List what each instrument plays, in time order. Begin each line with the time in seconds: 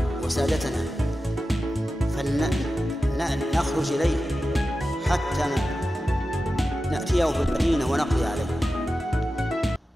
Already playing: string machine G#3 B3 E4, analog polysynth B3 E4 G#4
0.10 synth arpeggio sound F#4
0.23 fingered electric bass E1, synth arpeggio sound G#4, closed hi-hat
0.36 fingered electric bass E1, analog polysynth B3 E4 G#4, closed hi-hat
0.48 fingered electric bass E1, synth arpeggio sound E4, kick, snare, closed hi-hat
0.61 analog polysynth B3 E4 G#4, synth arpeggio sound G#4
0.74 fingered electric bass E1, synth arpeggio sound F#4, closed hi-hat
0.86 synth arpeggio sound E4, closed hi-hat
0.99 fingered electric bass A1, string machine A3 C#4 E4, analog polysynth C#4 E4 A4, synth arpeggio sound D#4, kick, closed hi-hat
1.24 fingered electric bass A1, synth arpeggio sound C#4, closed hi-hat
1.37 analog polysynth C#4 E4 A4, synth arpeggio sound F#4, closed hi-hat
1.50 fingered electric bass A1, synth arpeggio sound E4, kick, snare, closed hi-hat
1.63 analog polysynth C#4 E4 A4, synth arpeggio sound C#4
1.75 fingered electric bass A2, closed hi-hat
1.88 synth arpeggio sound D#4, closed hi-hat
2.00 fingered electric bass A1, analog polysynth C#4 E4 A4, synth arpeggio sound E4, kick, closed hi-hat
2.13 synth arpeggio sound F#4
2.26 fingered electric bass A1, synth arpeggio sound G#4, closed hi-hat
2.39 fingered electric bass A1, analog polysynth C#4 E4 F#4, closed hi-hat
2.52 fingered electric bass A1, synth arpeggio sound E4, kick, snare, closed hi-hat
2.64 analog polysynth C#4 E4 A4, synth arpeggio sound G#4
2.77 fingered electric bass A1, synth arpeggio sound F#4, closed hi-hat
2.90 synth arpeggio sound E4, closed hi-hat
3.02 fingered electric bass C#2, string machine E3 G#3 G#4 D#5, analog polysynth C#4 E4 G#4, synth arpeggio sound D#4, kick, closed hi-hat
3.28 fingered electric bass C#2, synth arpeggio sound C#4, closed hi-hat
3.41 analog polysynth C#4 E4 G#4, synth arpeggio sound F#4, closed hi-hat
3.53 fingered electric bass C#2, synth arpeggio sound E4, kick, snare, closed hi-hat
3.66 analog polysynth C#4 E4 G#4, synth arpeggio sound C#4
3.79 fingered electric bass C#3, open hi-hat
3.91 synth arpeggio sound D#4, closed hi-hat
4.04 fingered electric bass C#2, analog polysynth C#4 E4 G#4, synth arpeggio sound E4, kick, closed hi-hat
4.17 synth arpeggio sound F#4
4.30 fingered electric bass C#2, synth arpeggio sound G#4, closed hi-hat
4.42 fingered electric bass C#2, analog polysynth C#4 E4 G#4, closed hi-hat
4.55 fingered electric bass C#2, synth arpeggio sound E4, analog synth lead G#5, kick, snare, closed hi-hat
4.68 analog polysynth C#4 E4 B4, synth arpeggio sound G#4
4.81 fingered electric bass C#2, synth arpeggio sound F#4, analog synth lead B5, open hi-hat
4.93 synth arpeggio sound E4, closed hi-hat
5.06 fingered electric bass F#1, string machine F#3 A3 F#4, analog polysynth C#4 F#4 A4, synth arpeggio sound D#4, analog synth lead B5, kick, closed hi-hat
5.31 fingered electric bass F#1, synth arpeggio sound C#4, analog synth lead B5, closed hi-hat
5.44 analog polysynth C#4 F#4 A4, synth arpeggio sound F#4, closed hi-hat
5.57 fingered electric bass F#1, synth arpeggio sound E4, analog synth lead A5, kick, snare, closed hi-hat
5.69 analog polysynth C#4 F#4 A4, synth arpeggio sound C#4
5.82 fingered electric bass F#2, closed hi-hat
5.95 synth arpeggio sound D#4, closed hi-hat
6.07 fingered electric bass F#1, analog polysynth C#4 F#4 B4, synth arpeggio sound E4, analog synth lead A5, kick, closed hi-hat
6.21 synth arpeggio sound F#4
6.33 fingered electric bass F#1, synth arpeggio sound G#4, closed hi-hat
6.46 fingered electric bass F#1, analog polysynth C#4 F#4 A4, closed hi-hat
6.58 fingered electric bass F#1, synth arpeggio sound E4, analog synth lead F#5, kick, snare, closed hi-hat
6.71 analog polysynth C#4 F#4 A4, synth arpeggio sound G#4
6.84 fingered electric bass F#1, synth arpeggio sound F#4, closed hi-hat
6.97 synth arpeggio sound E4, closed hi-hat
7.09 fingered electric bass E1, string machine G#3 B3 E4, analog polysynth B3 E4 G#4, synth arpeggio sound D#4, analog synth lead E5, kick, closed hi-hat
7.35 fingered electric bass E1, synth arpeggio sound C#4, analog synth lead E5, closed hi-hat
7.48 analog polysynth B3 E4 B4, synth arpeggio sound F#4, closed hi-hat
7.60 fingered electric bass E1, synth arpeggio sound E4, kick, snare, closed hi-hat
7.73 analog polysynth B3 E4 G#4, synth arpeggio sound C#4
7.86 fingered electric bass E2, closed hi-hat
7.98 synth arpeggio sound D#4, closed hi-hat
8.11 fingered electric bass E1, analog polysynth B3 E4 G#4, synth arpeggio sound E4, kick, closed hi-hat
8.24 synth arpeggio sound F#4
8.36 fingered electric bass E1, synth arpeggio sound G#4, closed hi-hat
8.49 fingered electric bass E1, analog polysynth B3 E4 G#4, closed hi-hat
8.62 fingered electric bass E1, synth arpeggio sound E4, analog synth lead D#5, kick, snare, closed hi-hat
8.74 analog polysynth B3 E4 G#4, synth arpeggio sound G#4
8.87 fingered electric bass E1, synth arpeggio sound F#4, analog synth lead F#5, closed hi-hat
9.00 synth arpeggio sound E4, closed hi-hat
9.13 fingered electric bass A1, string machine A3 C#4, analog polysynth C#4 E4 A4, synth arpeggio sound D#4, kick, closed hi-hat
9.38 fingered electric bass A1, synth arpeggio sound C#4, analog synth lead F#5, closed hi-hat
9.51 analog polysynth C#4 E4 A4, synth arpeggio sound F#4, analog synth lead E5, closed hi-hat
9.63 fingered electric bass A1, synth arpeggio sound E4, kick, snare, closed hi-hat